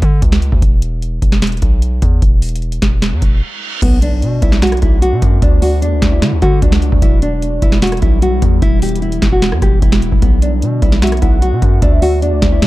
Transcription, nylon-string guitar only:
3.82 B3
4.02 D4
4.42 E4
4.62 F#4
4.82 E4
5.02 F#4
5.42 D4
5.62 F#4
5.82 D4
6.12 E4
6.42 F#4
6.62 D4
7.02 E4
7.22 D4
7.62 E4
7.82 F#4
8.02 E4
8.22 F#4
8.62 E4
8.82 G4
9.02 E4
9.32 F#4
9.62 G4
9.82 E4
10.22 B3
10.42 D4
10.82 E4
11.02 F#4
11.22 E4
11.42 F#4
11.82 D4
12.02 F#4
12.22 D4
12.52 E4

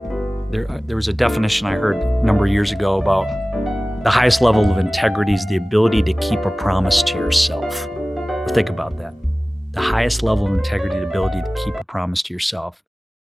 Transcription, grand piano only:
0.10 B3 F4 G4 B4
1.25 A3 B3 D4 F4
1.66 A3 B3 C#5
1.70 D4 F4 D5
1.92 E5
2.23 A3 B3 D4 F4 D5
2.36 F5
2.69 E5
3.01 D5
3.21 E5
3.53 G3 A#3 D4 E4 D5
3.66 F#5
4.01 E5
4.33 E5
4.52 G3 A#3 D#4 E4 F#5
4.86 E5
4.97 G5
5.33 F5
5.84 A3 B3 D4 F4
6.18 D4 G4 B4 D5
6.31 F4 B4 D5 F5
6.62 D4 G4 B4 D5
6.84 F4 B4 D5 F5
6.97 F4 B4 D5 F5
7.14 A3 B3 D4 F4
7.51 D4 G4 B4 D5
7.62 F4 B4 D5 F5
7.96 D4 F#4 A4 D5
8.17 F4 F5
8.29 F#4 C5 D5 F#5
8.46 A3 C4 E4 F#4
9.77 A3 C4 E4 F#4
10.26 D5
10.46 B4
10.59 C5
10.79 C#5
10.90 D5
11.10 E5
11.23 F#5
11.43 A4
11.55 C5
11.74 E5

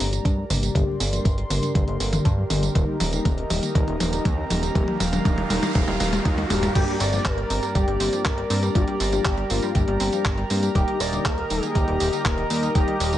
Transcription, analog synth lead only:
6.75 G4
7.00 D5
7.25 A#4
7.75 G4
8.25 A#4
8.75 G4
9.25 G4
9.50 F4
9.75 G4
10.75 G4
11.00 D5
11.25 A#4
11.62 G#4
11.75 G4
12.25 A#4
12.75 G4

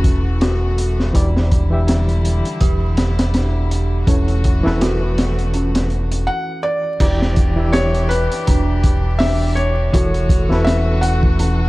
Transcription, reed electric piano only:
Already playing: E3 E4 A4 B4 C#5
1.13 E3 E4 G4 D5
1.70 E3 E4 G4 E5
4.07 E3 E4 A4 C#5
4.63 E3 E4 A4
4.67 B4
7.00 E3 E4 G4 D5
7.56 E3 E4 G4 E5
9.93 E3 E4 A4 C#5
10.49 E3 E4 A4 B4

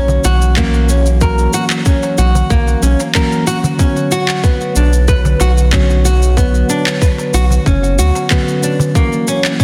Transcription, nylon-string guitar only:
Already playing: C#4
0.25 F#4
0.57 A#3
0.89 C#4
1.22 A#4
1.54 F#4
1.86 C#4
2.18 F#4
2.50 A#3
2.82 C#4
3.15 A#4
3.47 F#4
3.79 C#4
4.12 F#4
4.44 B3
4.76 D4
5.08 B4
5.41 F#4
5.73 C#4
6.05 F#4
6.37 B3
6.69 D4
7.02 B4
7.34 F#4
7.66 C#4
7.99 F#4
8.31 B3
8.63 D4
8.95 A#3
9.28 C#4
9.60 C#4

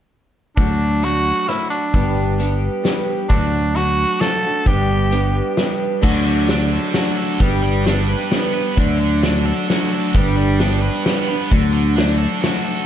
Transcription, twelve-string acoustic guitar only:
0.58 D3 F#3 A3 D4 F#4
1.03 F#3 A3 D4 F#4
1.50 F#3 A3 D4 F#4
1.95 G2 D3 G3 B3 D4 G4
2.38 G3 B3 D4 G4
2.83 G3 B3 D4 G4
3.29 D3 F#3 A3 D4 F#4
3.74 F#3 A3 D4 F#4
4.20 F#3 A3 D4 F#4
4.43 A3 D4 F#4
4.65 G2 D3 G3 B3 D4 G4
5.10 G3 B3 D4 G4
5.57 G3 B3 D4 G4
6.01 D3 F#3 A3 D4 F#4
6.48 F#3 A3 D4 F#4
6.94 F#3 A3 D4 F#4
7.39 G2 D3 G3 B3 D4 G4
7.86 G3 B3 D4 G4
8.30 G3 B3 D4 G4
8.76 D3 F#3 A3 D4 F#4
9.23 F#3 A3 D4 F#4
9.69 F#3 A3 D4 F#4
10.15 G2 D3 G3 B3 D4 G4
10.60 G3 B3 D4 G4
11.07 G3 B3 D4 G4
11.28 G3 B3 D4 G4
11.51 D3 F#3 A3 D4 F#4
11.96 F#3 A3 D4 F#4
12.42 F#3 A3 D4 F#4

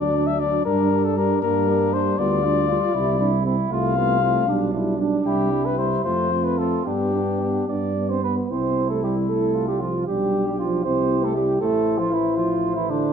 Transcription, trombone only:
Already playing: D4
0.66 D4
1.42 A#3
2.18 B3
2.44 D4
2.70 F4
2.95 E4
3.20 D4
3.45 C4
3.70 A3
3.96 B3
4.21 C4
4.47 D4
4.73 E4
4.99 D4
6.05 C4
6.87 B3
7.69 D4
8.10 C4
8.24 B3
8.51 C4
8.91 A3
9.04 G3
9.29 A3
9.69 G3
9.83 F3
10.09 G3
10.48 G3
10.61 F3
10.86 C4
11.25 A3
11.37 G3
11.61 A3
11.99 F3
12.12 E3
12.37 F3
12.77 E3
12.90 D3

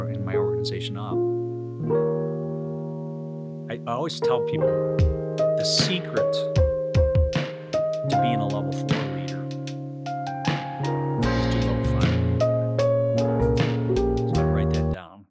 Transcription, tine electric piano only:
Already playing: A#2 A#3 C#4 G#4 C#5
1.80 D#3 A#3
1.87 F4 G4
1.95 C#5
4.53 D#3 D#4
4.59 G4 G#4
4.65 A#4 D#5
8.04 C#3 C#4
8.11 D#4 F4
8.19 C5
10.06 F5
10.27 G5
10.45 G#5
10.80 C#3 C#4 D#4 A#5
10.85 F4 A#4
11.18 A#2 A#3 C#4
11.24 G#4 C5
13.14 A#2 A#3 C#4
13.20 G#4 A4
13.28 A#4
14.31 D#3 A#3 F4
14.37 G4 C#5

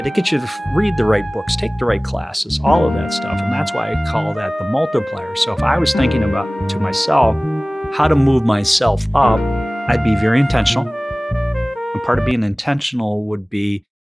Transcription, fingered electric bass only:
0.04 muted fingered electric bass stroke
0.66 G1
1.47 A#1
1.89 C2
2.50 D2
2.70 D#2
3.32 G2
3.94 D#2
4.15 D#3
5.58 D2
5.99 D#2
6.61 G2
7.22 D#2
7.43 D#3
7.84 muted fingered electric bass stroke
8.04 D#2
8.86 G#1
9.27 A#1
9.88 D2
10.50 A#1
10.70 A#2
11.11 muted fingered electric bass stroke
11.31 A#1
12.14 G1

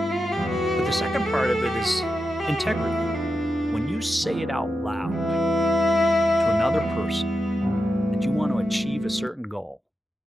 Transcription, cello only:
Already playing: E4
0.11 F4
0.32 G4
0.49 F#4
0.86 G4
1.26 A4
1.66 G4
1.85 F#4
2.02 E4
2.40 G4
2.58 F#4
2.76 E4
3.15 D4
5.16 E4
6.84 B3
7.73 A3

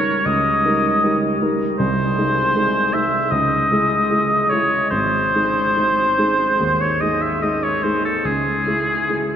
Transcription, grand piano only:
Already playing: C#2 G3 D#4 A#4
0.26 C#2
0.65 G3 D#4 A#4
1.03 G3 D#4 A#4
1.42 G3 D#4 A#4
1.79 C2
2.17 G#3 D#4 G#4
2.56 G#3 D#4 G#4
2.94 G#3 D#4 G#4
3.31 C#2
3.71 G#3 E4 G#4
4.10 G#3 E4 G#4
4.51 G#3 E4 G#4
4.92 G#1
5.34 G#3 D#4 G#4
5.76 G#3 D#4 G#4
6.18 G#3 D#4 G#4
6.60 D#2
7.02 G#3 D#4 G#4
7.42 G#3 D#4 G#4
7.83 G#3 D#4 G#4
8.25 C#2
8.66 G#3 E4 G#4
9.09 G#3 E4 G#4

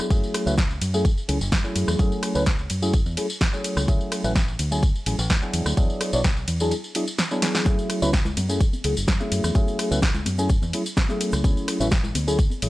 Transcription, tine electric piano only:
0.11 F#3 A3 C#4 E4 G#4
0.46 F#3 A3 C#4 E4 B4
0.93 F#3 A3 C#4 E4 G#4
1.28 F#3 A3 C#4 E4 G#4
1.64 F#3 A3 C#4 E4 G#4
1.99 F#3 A3 C#4 E4 G#4
2.35 F#3 A3 C#4 E4 B4
2.82 F#3 A3 C#4 E4 G#4
3.17 F#3 A3 C#4 E4 G#4
3.53 F#3 A3 C#4 E4 G#4
3.88 F#3 A3 C#4 E4 G#4
4.24 F#3 A3 C#4 E4 B4
4.71 F#3 A3 C#4 E4 G#4
5.06 F#3 A3 C#4 E4 G#4
5.42 F#3 B3 D4 E4 G#4
5.77 F#3 B3 D4 E4 G#4
6.13 F#3 B3 D4 E4 C#5
6.60 F#3 B3 D4 E4 G#4
6.95 F#3 B3 D4 E4 G#4
7.31 F#3 B3 D4 E4 G#4
7.66 F#3 A3 C#4 E4 G#4
8.02 F#3 A3 C#4 E4 B4
8.49 F#3 A3 C#4 E4 G#4
8.84 F#3 A3 C#4 E4 G#4
9.20 F#3 A3 C#4 E4 G#4
9.55 F#3 A3 C#4 E4 G#4
9.91 F#3 A3 C#4 E4 B4
10.38 F#3 A3 C#4 E4 G#4
10.73 F#3 A3 C#4 E4 G#4
11.09 F#3 A3 C#4 E4 G#4
11.44 F#3 A3 C#4 E4 G#4
11.80 F#3 A3 C#4 E4 B4
12.27 F#3 A3 C#4 E4 G#4
12.62 F#3 A3 C#4 E4 G#4

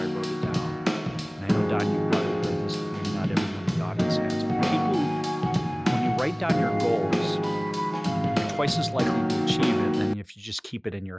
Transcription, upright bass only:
1.50 G#1
3.06 G#1
3.68 A1
3.99 G#1
5.56 F#1
5.87 B1
6.18 A1
6.50 G#1
8.05 G#1
8.68 A1

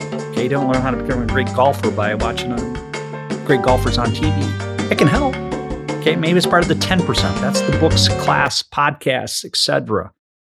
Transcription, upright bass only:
Already playing: D3
0.73 G1
1.10 G1
1.28 G2
2.19 D2
2.57 D2
2.75 D3
3.67 G1
4.04 G1
4.23 G2
5.15 D2
5.51 D2
5.70 D3
6.61 G2
6.89 G2
7.17 G2
7.35 G3
7.72 F#2
7.90 G2
8.09 D2
8.37 D2

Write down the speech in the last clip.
Okay. You don't learn how to become a great golfer by watching a great golfers on TV. It can help. Okay, maybe it's part of the 10%. That's the books, class, podcasts, etc.